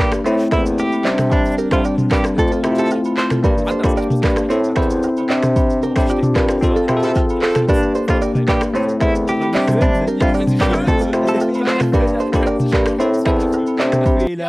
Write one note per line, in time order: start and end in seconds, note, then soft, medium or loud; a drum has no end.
0.00 0.19 G2 medium
0.00 0.28 A#3 medium
0.00 0.27 D4 medium
0.00 0.11 G4 medium
0.00 0.27 G4 medium
0.12 finger snap medium
0.12 cross-stick loud
0.12 shaker medium
0.24 0.45 A2 loud
0.24 0.47 A3 loud
0.24 0.48 C4 medium
0.24 0.49 E4 loud
0.24 0.35 A4 medium
0.24 0.35 C5 medium
0.24 shaker medium
0.40 shaker medium
0.51 0.82 E2 medium
0.51 1.04 A3 medium
0.51 0.59 A#3 medium
0.51 0.64 E4 medium
0.51 1.06 E4 medium
0.51 0.62 C5 medium
0.51 0.61 E5 medium
0.51 finger snap medium
0.51 kick medium
0.51 cross-stick loud
0.51 high agogo medium
0.51 shaker medium
0.58 1.04 C4 medium
0.66 shaker loud
0.78 1.17 G4 medium
0.78 low woodblock medium
0.78 shaker medium
0.92 high agogo medium
0.92 shaker soft
1.04 1.56 C3 loud
1.04 1.61 G3 medium
1.04 1.61 C4 medium
1.04 1.12 C#4 medium
1.04 1.15 G4 medium
1.04 1.14 D5 medium
1.04 clap loud
1.04 shaker soft
1.13 1.65 D4 medium
1.18 finger snap medium
1.18 cross-stick medium
1.18 mid tom medium
1.18 shaker medium
1.32 1.55 D4 loud
1.32 kick loud
1.32 high agogo medium
1.32 shaker medium
1.45 shaker medium
1.58 1.68 G4 medium
1.58 1.68 A#4 medium
1.58 shaker medium
1.71 1.81 C3 medium
1.71 2.37 G3 medium
1.71 2.37 C4 medium
1.71 2.38 D4 medium
1.71 1.83 F4 medium
1.71 1.81 A4 medium
1.71 1.81 C5 medium
1.71 finger snap medium
1.71 kick medium
1.71 cross-stick medium
1.71 high agogo medium
1.71 shaker loud
1.85 1.95 G4 medium
1.85 1.94 D5 medium
1.85 low woodblock medium
1.85 shaker medium
1.98 mid tom loud
1.98 shaker medium
2.11 2.31 G2 medium
2.11 2.21 G4 medium
2.11 2.24 G4 medium
2.11 2.21 A#4 medium
2.11 finger snap medium
2.11 kick medium
2.11 cross-stick medium
2.11 clap medium
2.11 high agogo medium
2.11 shaker medium
2.24 finger snap medium
2.24 cross-stick loud
2.24 shaker medium
2.37 2.58 F2 loud
2.37 2.60 A3 medium
2.37 2.60 C4 medium
2.37 2.61 F4 medium
2.37 2.50 A4 medium
2.37 kick medium
2.37 shaker medium
2.52 2.61 F4 medium
2.52 2.60 A4 medium
2.52 shaker medium
2.63 2.95 C3 loud
2.63 3.31 A3 medium
2.63 3.32 C4 medium
2.63 2.72 E4 medium
2.63 finger snap medium
2.63 cross-stick medium
2.63 high agogo medium
2.63 shaker medium
2.72 3.36 F4 medium
2.78 2.87 E4 medium
2.78 2.87 G4 medium
2.78 2.90 A4 medium
2.78 shaker medium
2.91 3.01 F4 medium
2.91 3.00 A4 medium
2.91 low woodblock medium
2.91 shaker medium
3.04 high agogo medium
3.04 shaker medium
3.17 3.27 A4 medium
3.17 3.27 C5 medium
3.17 3.30 C5 medium
3.17 clap loud
3.17 shaker medium
3.30 3.41 F4 medium
3.30 3.40 A4 medium
3.30 finger snap medium
3.30 cross-stick medium
3.30 mid tom medium
3.30 shaker medium
3.43 3.74 G2 loud
3.43 3.77 A#3 medium
3.43 3.78 D4 medium
3.43 3.54 G4 medium
3.43 3.79 G4 loud
3.43 3.53 A#4 loud
3.43 kick loud
3.43 high agogo medium
3.43 shaker medium
3.58 shaker medium
3.71 3.81 A4 medium
3.71 3.80 C5 medium
3.71 shaker medium
3.83 3.94 F2 loud
3.83 4.50 A#3 medium
3.83 4.50 D4 medium
3.83 4.51 G4 loud
3.83 finger snap medium
3.83 kick medium
3.83 cross-stick medium
3.83 high agogo medium
3.83 shaker loud
3.97 4.07 A#4 medium
3.97 4.06 D5 medium
3.97 low woodblock medium
3.97 shaker medium
4.10 mid tom loud
4.10 shaker medium
4.23 4.44 G2 medium
4.23 4.34 G4 medium
4.23 4.33 A#4 medium
4.23 finger snap medium
4.23 kick loud
4.23 cross-stick medium
4.23 clap medium
4.23 high agogo medium
4.23 shaker medium
4.36 finger snap medium
4.36 cross-stick loud
4.36 shaker medium
4.49 4.70 A2 loud
4.49 4.72 C4 loud
4.49 4.73 E4 medium
4.49 4.60 A4 medium
4.49 4.73 A4 loud
4.49 4.59 C5 medium
4.49 shaker medium
4.64 shaker medium
4.75 5.07 E2 medium
4.75 5.27 C4 medium
4.75 5.30 E4 medium
4.75 4.87 C5 medium
4.75 5.30 C5 loud
4.75 4.86 E5 medium
4.75 finger snap medium
4.75 kick medium
4.75 cross-stick loud
4.75 high agogo medium
4.75 shaker medium
4.90 shaker medium
5.03 low woodblock medium
5.03 shaker medium
5.17 high agogo medium
5.17 shaker medium
5.28 5.80 C3 loud
5.28 5.85 C4 medium
5.28 5.86 D4 medium
5.28 5.40 G4 medium
5.28 5.87 G4 loud
5.28 5.39 D5 medium
5.28 clap medium
5.28 shaker medium
5.42 finger snap medium
5.42 cross-stick medium
5.42 mid tom medium
5.42 shaker medium
5.56 kick loud
5.56 high agogo medium
5.56 shaker medium
5.70 shaker medium
5.83 5.93 G4 medium
5.83 5.92 A#4 medium
5.83 shaker medium
5.95 6.06 C3 medium
5.95 6.09 C4 medium
5.95 6.09 D4 medium
5.95 6.10 G4 loud
5.95 6.06 A4 medium
5.95 6.05 C5 medium
5.95 finger snap medium
5.95 kick medium
5.95 cross-stick medium
5.95 high agogo medium
5.95 shaker loud
6.09 6.23 C4 medium
6.09 6.22 F4 medium
6.09 6.19 G4 medium
6.09 6.19 D5 medium
6.09 low woodblock medium
6.09 shaker medium
6.23 6.36 D4 medium
6.23 6.35 G4 medium
6.23 mid tom loud
6.23 shaker medium
6.35 6.56 G2 medium
6.35 6.49 F4 medium
6.35 6.46 G4 medium
6.35 6.49 A#4 medium
6.35 6.45 A#4 medium
6.35 finger snap medium
6.35 kick medium
6.35 cross-stick medium
6.35 clap medium
6.35 high agogo medium
6.35 shaker medium
6.49 6.75 G4 medium
6.49 6.75 C5 medium
6.49 finger snap medium
6.49 cross-stick medium
6.49 shaker medium
6.61 6.83 F2 medium
6.61 6.85 C4 loud
6.61 6.85 F4 medium
6.61 6.86 A4 loud
6.61 kick medium
6.61 shaker medium
6.76 6.85 F4 medium
6.76 6.85 A4 medium
6.76 shaker medium
6.88 7.20 C3 medium
6.88 7.56 C4 medium
6.88 7.57 F4 medium
6.88 6.96 G#4 medium
6.88 finger snap medium
6.88 cross-stick loud
6.88 mid tom medium
6.88 high agogo medium
6.88 shaker medium
6.97 7.61 A4 loud
7.03 7.11 C4 loud
7.03 7.12 E4 medium
7.03 7.11 F4 loud
7.03 7.12 G4 medium
7.03 7.11 A4 loud
7.03 shaker loud
7.15 7.26 F4 medium
7.15 7.25 A4 medium
7.15 kick medium
7.15 low woodblock medium
7.15 shaker medium
7.29 high agogo medium
7.29 shaker soft
7.42 7.59 C4 loud
7.42 7.59 F4 loud
7.42 7.59 A4 loud
7.42 7.52 A4 medium
7.42 7.52 C5 medium
7.42 clap medium
7.42 shaker medium
7.55 7.65 F4 medium
7.55 7.65 A4 medium
7.55 finger snap medium
7.55 cross-stick medium
7.55 mid tom medium
7.55 shaker medium
7.68 7.99 G2 loud
7.68 8.02 A#3 medium
7.68 8.03 D4 medium
7.68 7.92 D4 loud
7.68 7.79 G4 medium
7.68 8.03 G4 medium
7.68 7.78 A#4 loud
7.68 kick loud
7.68 high agogo medium
7.68 shaker medium
7.82 shaker medium
7.95 8.05 A4 medium
7.95 8.05 C5 medium
7.95 shaker medium
8.08 8.18 F2 loud
8.08 8.74 A#3 medium
8.08 8.75 D4 medium
8.08 8.20 F4 medium
8.08 8.76 G4 medium
8.08 finger snap medium
8.08 kick medium
8.08 cross-stick medium
8.08 high agogo medium
8.08 shaker loud
8.22 8.32 A#4 medium
8.22 8.31 D5 medium
8.22 low woodblock medium
8.22 shaker medium
8.35 mid tom loud
8.35 shaker medium
8.48 8.68 G2 medium
8.48 8.58 G4 medium
8.48 8.61 G4 medium
8.48 8.58 A#4 medium
8.48 finger snap medium
8.48 kick medium
8.48 cross-stick medium
8.48 clap medium
8.48 high agogo medium
8.48 shaker medium
8.61 finger snap medium
8.61 cross-stick medium
8.61 shaker medium
8.74 8.95 A2 loud
8.74 8.97 A3 loud
8.74 8.98 C4 medium
8.74 8.98 E4 loud
8.74 8.85 A4 medium
8.74 8.84 C5 medium
8.74 shaker medium
8.89 shaker medium
9.00 9.32 E2 medium
9.00 9.54 A3 medium
9.00 9.53 C4 medium
9.00 9.14 E4 medium
9.00 9.55 E4 medium
9.00 9.11 C5 medium
9.00 9.11 E5 medium
9.00 finger snap medium
9.00 kick medium
9.00 cross-stick medium
9.00 high agogo medium
9.00 shaker medium
9.15 shaker loud
9.28 9.66 G4 medium
9.28 low woodblock medium
9.28 shaker medium
9.42 high agogo medium
9.42 shaker soft
9.53 10.05 C3 loud
9.53 10.10 G3 medium
9.53 10.11 C4 medium
9.53 10.11 D4 medium
9.53 9.64 G4 medium
9.53 9.64 D5 medium
9.53 clap medium
9.53 shaker medium
9.68 finger snap medium
9.68 cross-stick medium
9.68 mid tom medium
9.68 shaker medium
9.81 10.04 D4 loud
9.81 kick loud
9.81 high agogo medium
9.81 shaker medium
9.95 shaker medium
10.07 10.18 G4 medium
10.07 10.17 A#4 medium
10.07 shaker medium
10.20 10.31 C3 medium
10.20 10.87 G3 medium
10.20 10.86 C4 medium
10.20 10.88 D4 medium
10.20 10.33 F4 medium
10.20 10.31 A4 medium
10.20 10.30 C5 medium
10.20 finger snap medium
10.20 kick loud
10.20 cross-stick medium
10.20 high agogo medium
10.20 shaker loud
10.34 10.44 G4 medium
10.34 10.44 D5 medium
10.34 low woodblock medium
10.34 shaker medium
10.47 mid tom loud
10.47 shaker medium
10.60 10.81 G2 medium
10.60 10.73 G4 medium
10.60 10.71 G4 medium
10.60 10.70 A#4 medium
10.60 finger snap medium
10.60 kick medium
10.60 cross-stick medium
10.60 clap medium
10.60 high agogo medium
10.60 shaker medium
10.73 finger snap medium
10.73 cross-stick medium
10.73 shaker medium
10.86 11.07 F2 loud
10.86 11.09 A3 medium
10.86 11.10 C4 medium
10.86 11.11 F4 medium
10.86 11.00 A4 medium
10.86 kick medium
10.86 shaker medium
11.01 11.10 F4 medium
11.01 11.10 A4 medium
11.01 shaker medium
11.13 11.44 C3 medium
11.13 11.81 A3 medium
11.13 11.82 C4 medium
11.13 11.82 F4 medium
11.13 finger snap medium
11.13 cross-stick loud
11.13 high agogo medium
11.13 shaker medium
11.28 11.37 E4 medium
11.28 11.36 G4 medium
11.28 11.39 A4 medium
11.28 shaker loud
11.40 11.50 F4 medium
11.40 11.50 A4 medium
11.40 low woodblock medium
11.40 shaker medium
11.54 high agogo medium
11.54 shaker medium
11.67 11.77 A4 medium
11.67 11.76 C5 medium
11.67 11.79 C5 medium
11.67 clap loud
11.67 shaker medium
11.80 11.90 F4 medium
11.80 11.89 A4 medium
11.80 finger snap medium
11.80 cross-stick medium
11.80 mid tom medium
11.80 shaker medium
11.92 12.24 G2 loud
11.92 12.27 A#3 medium
11.92 12.27 D4 medium
11.92 12.03 G4 medium
11.92 12.28 G4 loud
11.92 12.03 A#4 loud
11.92 kick loud
11.92 high agogo medium
11.92 shaker medium
12.07 shaker medium
12.20 12.30 A4 medium
12.20 12.29 C5 medium
12.20 shaker medium
12.33 12.43 F2 loud
12.33 12.99 A#3 medium
12.33 13.00 D4 medium
12.33 13.00 G4 loud
12.33 finger snap medium
12.33 kick medium
12.33 cross-stick medium
12.33 high agogo medium
12.33 shaker loud
12.46 12.57 A#4 medium
12.46 12.56 D5 medium
12.46 low woodblock medium
12.46 shaker medium
12.60 mid tom loud
12.60 shaker medium
12.72 12.93 G2 medium
12.72 12.83 G4 medium
12.72 12.82 A#4 medium
12.72 finger snap medium
12.72 kick loud
12.72 cross-stick medium
12.72 clap medium
12.72 high agogo medium
12.72 shaker medium
12.86 finger snap medium
12.86 cross-stick loud
12.86 shaker medium
12.98 13.20 A2 loud
12.98 13.22 C4 loud
12.98 13.22 E4 medium
12.98 13.10 A4 medium
12.98 13.23 A4 loud
12.98 13.09 C5 medium
12.98 shaker medium
13.14 shaker medium
13.25 13.57 E2 medium
13.25 13.77 C4 medium
13.25 13.79 E4 medium
13.25 13.80 A4 loud
13.25 13.36 C5 medium
13.25 13.36 E5 medium
13.25 finger snap medium
13.25 kick medium
13.25 cross-stick loud
13.25 high agogo medium
13.25 shaker medium
13.40 shaker medium
13.52 low woodblock medium
13.52 shaker medium
13.66 high agogo medium
13.66 shaker medium
13.78 14.27 C3 loud
13.78 14.27 C4 medium
13.78 13.86 C#4 medium
13.78 13.89 G4 medium
13.78 14.27 G4 loud
13.78 13.89 D5 medium
13.78 clap medium
13.78 shaker soft
13.86 14.27 D4 medium
13.92 finger snap medium
13.92 cross-stick medium
13.92 mid tom medium
13.92 shaker medium
14.06 kick loud
14.06 high agogo medium
14.06 shaker medium
14.20 shaker medium